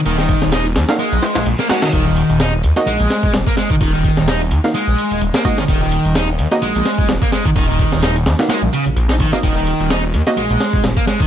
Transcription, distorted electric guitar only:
X:1
M:4/4
L:1/16
Q:"Swing 16ths" 1/4=128
K:Cphr
V:1 name="Distorted electric guitar" clef=bass
E, E,3 E z3 A,4 z B, A, E, | E, E,3 E z3 A,4 z B, A, E, | E, E,3 E z3 A,4 z B, A, E, | E, E,3 E z3 A,4 z B, A, E, |
E, E,3 E z3 A, z D, z2 E E, B, | E, E,3 E z3 A,4 z B, A, E, |]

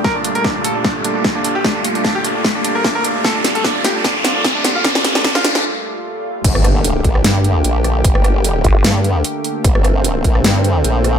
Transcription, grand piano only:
X:1
M:4/4
L:1/16
Q:"Swing 16ths" 1/4=150
K:Gm
V:1 name="Grand piano"
B D D B D D A D D z D D z D D G | D D z D D G D D z D D B D B D D | A D D A D D G D D z D D z D D F | D D z D D F D D z8 |
z16 | z16 | z16 |]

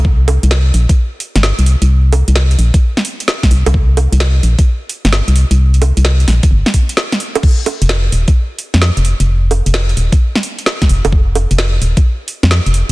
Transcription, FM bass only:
X:1
M:4/4
L:1/16
Q:"Swing 16ths" 1/4=130
K:Cm
V:1 name="FM bass" clef=bass
C,,3 C,,3 B,,, z4 G,,,2 C,,2 C,,- | C,,3 C,,3 B,,, z6 z C,, C,,- | C,,3 C,,3 B,,, z4 G,,,2 C,,2 C,,- | C,,3 C,,3 B,,, z G,,, z6 z |
z3 F,,,3 E,,, z4 F,,2 F,,,2 F,,,- | F,,,3 F,,,3 E,,, z6 z F,,, F,,,- | F,,,3 F,,,3 E,,, z4 F,,2 F,,,2 z |]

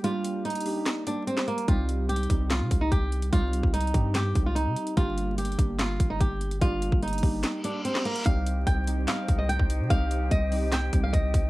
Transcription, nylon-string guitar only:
X:1
M:4/4
L:1/16
Q:1/4=146
K:Cm
V:1 name="Nylon-string guitar"
F4 E6 D2 C2 B,2 | F4 G4 F3 E G4 | F4 E4 G3 F E4 | F4 G4 F3 E G4 |
F4 E6 D2 C2 B,2 | f4 g4 f3 e g4 | f4 e4 g3 f e4 |]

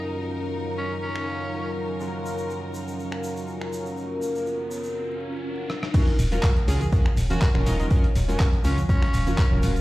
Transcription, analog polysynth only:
X:1
M:4/4
L:1/16
Q:"Swing 16ths" 1/4=122
K:Ebm
V:1 name="Analog polysynth"
[DFGB]16 | [DFGB]16- | [DFGB]12- [DFGB]2 z2 | [DFGB] z2 [DFGB]2 z [DFGB] z [DFGB] z2 [DFGB] z [DFGB]3 |
[DFGB] z2 [DFGB]2 z [DFGB] z [DFGB] z2 [DFGB] z [DFGB]3 |]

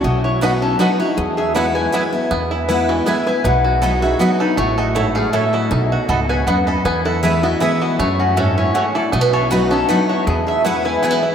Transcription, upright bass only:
X:1
M:3/4
L:1/8
Q:"Swing" 1/4=158
K:E
V:1 name="Upright bass" clef=bass
B,,,6 | E,,6 | E,,6 | B,,,6 |
A,,,6 | B,,,2 C,,2 D,,2 | E,,6 | F,,6 |
B,,,6 | E,,6 |]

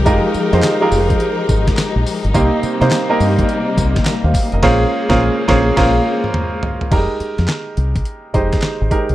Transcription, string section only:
X:1
M:4/4
L:1/8
Q:"Swing 16ths" 1/4=105
K:Fm
V:1 name="String section" clef=bass
[F,A,EGB]8 | [C,G,B,]8 | [D,A,B,]8 | z8 |]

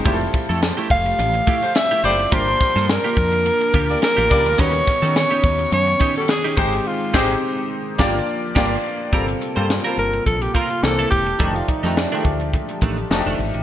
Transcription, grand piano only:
X:1
M:4/4
L:1/16
Q:"Swing 16ths" 1/4=106
K:F
V:1 name="Grand piano"
[G,CEFGA]4- [G,CEFGA] z8 z [G,CEFG] z | [G,B,DFB]4- [G,B,DFB] z8 z [G,B,DFB] z | [G,_D_E^F=B]4- [G,DEFB] z8 z [_A,CEGc]2 | z2 [_A,C_EGc]2 z4 [B,DFGd]2 z2 [B,DFGd]2 z2 |
[G,B,CFA]2 z [G,B,CFA] z [G,B,CFA]4- [G,B,CFA] z2 [E,B,CDA]3 z | [F,A,D_EG]2 z [F,A,DEG] z [F,_A,=A,DFG]4- [F,_A,=A,DFG] z2 [F,A,DE^FG]3 z |]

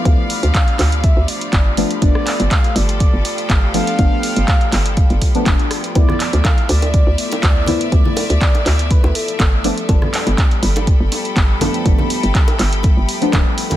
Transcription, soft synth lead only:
X:1
M:4/4
L:1/8
Q:"Swing 16ths" 1/4=122
K:Gmix
V:1 name="Soft synth lead"
f4 e d2 z | d2 f d3 f f- | f6 z2 | d2 f d3 d2 |
d4 B A2 z | z8 | z8 |]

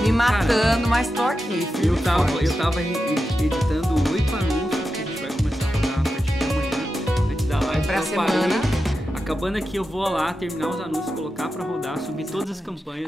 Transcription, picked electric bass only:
X:1
M:4/4
L:1/16
Q:"Swing 16ths" 1/4=135
K:F#dor
V:1 name="Picked electric bass" clef=bass
G,,, z2 G,,, z D,, z8 z2 | F,,, z2 F,,, z C,, z8 z2 | F,,, z2 F,,, z C,, z8 z2 | G,,, z2 G,,, z D,, z8 z2 |
G,,, z2 G,,, z D,, z6 z G,,, D,, C,, | z16 | z16 |]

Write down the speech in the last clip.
Me Cara, matando, mas tô aqui, firme eu tava, forte. eu tava ed- editando oito anúncios que a gente vai começar a rodar a partir de amanhã, antes da live. Pra então eu parei. Acabando aqui, eu vou lá terminar os anúncios, colocar pra rodar, subir todas as campanhas.